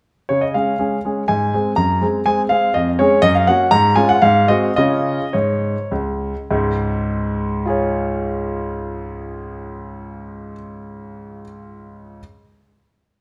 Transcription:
0.29 C#3 C#5
0.41 D#5
0.54 G#3 C#4 G#4 F5
0.79 G#3 C#4 G#4
1.05 G#3 C#4 G#4
1.28 G#2 G#5
1.54 G#3 C4 G#4
1.76 F#2 A#5
2.01 G#3 C4 G#4
2.26 G#3 C4 G#4 G#5
2.49 G#3 C4 G#4 F5
2.74 F2 D#5
2.99 G#3 C#4 G#4 C#5
3.22 F#2 D#5
3.35 F5
3.47 A#3 C#4 F#4 F#5
3.71 G#2 A#5
3.96 G#3 C#4 F4 G#5
4.09 F#5
4.22 G#2 F5
4.48 G#3 C4 F#4 D#5
4.76 C#3 C#4 F4 D#5
5.33 G#2 C#5
5.91 C#2
6.51 C#2 G#2
7.66 F4 G#4
7.70 C#5

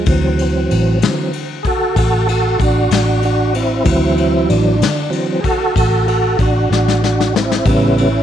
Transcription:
0.06 D2 E3 F#3 C4, kick, ride
0.39 ride
0.71 A1, ride
1.02 D3 E3 F#3 C4, snare, ride
1.33 ride
1.63 F#4 G#4, kick, ride
1.67 A4
1.96 A1 F#4 A4, kick, ride
2.28 F#4 A4, ride
2.59 A1 D4 F#4, kick, ride
2.91 A1 D4 F#4, snare, ride
3.23 D4 F#4, ride
3.54 C4 E4, ride
3.84 D2 E3 F#3 C4 E4, kick, ride
4.17 C4 E4, ride
4.49 A1 D4, ride
4.81 D3, snare, ride
5.10 E3 F#3 C4, ride
5.41 G#4, kick, ride
5.45 F#4 A4
5.76 A1 F#4 A4, kick, ride
6.08 F#4 A4, ride
6.39 A1 D4 F#4, kick, ride
6.70 A1 D4 F#4, snare
6.88 snare
7.04 D4 F#4, snare
7.21 snare
7.36 C4 E4, snare
7.52 snare
7.66 A1 C#3 G3 B3 C#4 E4, kick, ride
7.98 C#4 E4, ride

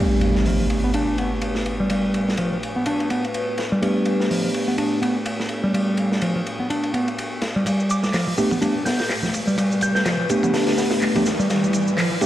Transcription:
Already playing: A3 G4
0.00 G3 B3 D4 G4 B4, impact
0.21 ride
0.35 snare
0.46 F3, open hi-hat
0.60 F3
0.70 ride
0.84 B3
0.94 D4, ride
1.18 B3, ride
1.42 ride
1.55 snare
1.66 ride
1.80 G3
1.90 G3, ride
2.14 ride
2.29 snare
2.37 F3, ride
2.52 F3
2.63 ride
2.76 B3
2.86 D4, ride
3.00 ride
3.10 B3, ride
3.25 ride
3.34 ride
3.58 snare, ride
3.72 G3
3.82 G3 A3 B3 D4 G4 A4, ride
4.05 ride
4.20 snare
4.31 F3, open hi-hat
4.44 F3
4.54 ride
4.68 B3
4.78 D4, ride
5.02 B3, ride
5.26 ride
5.40 snare
5.49 ride
5.63 G3
5.74 G3, ride
5.97 ride
6.12 snare
6.22 F3, ride
6.36 F3
6.47 ride
6.60 B3
6.70 D4, ride
6.84 ride
6.94 B3, ride
7.08 ride
7.18 ride
7.42 snare, ride
7.56 G3
7.66 G3 A3 G4 B4, kick, ride, riser, muted conga, shaker
7.80 shaker
7.90 D6, ride, shaker
8.03 D6, snare, muted conga, shaker
8.13 F3, snare, clap, open hi-hat, shaker
8.27 F3, muted conga
8.38 A3 B3 D4 G4, ride, shaker
8.51 B3, kick, low conga, shaker
8.61 A3 B3 D4 G4, kick, ride, muted conga, shaker
8.85 B3 G6, snare, open hi-hat, muted conga, shaker
8.99 snare, open hi-hat, shaker
9.09 snare, clap, open hi-hat, shaker
9.23 snare, muted conga, low conga, shaker
9.34 kick, ride, high conga, shaker
9.47 G3, muted conga, shaker
9.58 G3, kick, ride, shaker
9.72 shaker
9.81 G6, ride, muted conga, shaker
9.95 G6, snare, shaker
10.06 F3, snare, clap, ride, muted conga, shaker
10.19 F3
10.30 A3 B3 D4 G4, kick, ride, shaker
10.43 B3, kick, muted conga, low conga, shaker
10.54 D4, snare, open hi-hat, shaker
10.67 snare, open hi-hat, muted conga
10.78 B3, snare, open hi-hat, shaker
10.91 snare, open hi-hat, shaker
11.01 snare, clap, muted conga, shaker
11.15 A3 B3 D4 G4, kick, ride, low conga, shaker
11.26 snare, ride, muted conga, high conga, shaker
11.39 G3, shaker
11.50 G3, snare, ride, shaker
11.64 muted conga, shaker
11.73 ride, shaker
11.87 muted conga, shaker
11.97 F3, snare, clap, open hi-hat, shaker
12.11 F3
12.21 A3 B3 D4 G4, ride, muted conga, shaker

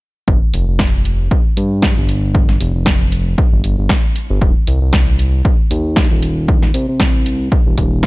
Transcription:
0.28 G1, kick
0.54 F1, open hi-hat
0.68 F1
0.79 kick, snare
1.05 open hi-hat
1.31 kick
1.57 G2, open hi-hat
1.82 kick, snare
1.97 G1
2.09 open hi-hat
2.35 kick
2.49 snare
2.60 F1, open hi-hat
2.75 F1
2.86 kick, snare
3.12 open hi-hat
3.38 kick
3.52 G1
3.64 G1, open hi-hat
3.78 G1
3.89 kick, snare
4.16 open hi-hat
4.30 G1
4.41 D#1, kick
4.67 C2, open hi-hat
4.82 C2
4.93 kick, snare
5.19 open hi-hat
5.45 kick
5.71 D#2, open hi-hat
5.96 kick, snare
6.11 D#1
6.23 open hi-hat
6.48 kick
6.63 snare
6.74 C2, open hi-hat
6.89 C2
7.00 kick, snare
7.26 open hi-hat
7.52 kick
7.66 D#1
7.78 D#1, kick, open hi-hat
8.03 snare

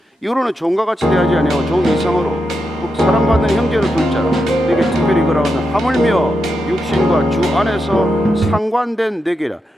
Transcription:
1.01 D#2 D#3 F3 C#4 G#4, ride
1.50 hi-hat pedal, ride
1.84 F3 G#3 D#4 A#4, snare, ride
2.00 ride
2.50 hi-hat pedal, ride
2.99 D#2 D#3 F3 C#4 G#4, ride
3.33 kick
3.48 hi-hat pedal, ride
3.82 snare, ride
3.96 D#3 C4 F4, ride
4.23 A#4
4.32 snare
4.46 C5, hi-hat pedal, ride
4.72 C#5
4.81 snare
4.91 D#2 D#3
4.96 F3, ride
5.00 C#4 G#4
5.45 hi-hat pedal, ride
5.79 ride
5.94 F3 G#3 D#4 A#4, ride
6.44 hi-hat pedal, ride
6.78 ride
6.89 D#2 D#3
6.93 F3, ride
6.98 C#4 G#4
7.43 hi-hat pedal, ride
7.92 F3 G#3 D#4 A#4, high tom
8.25 high tom
8.41 floor tom, hi-hat pedal

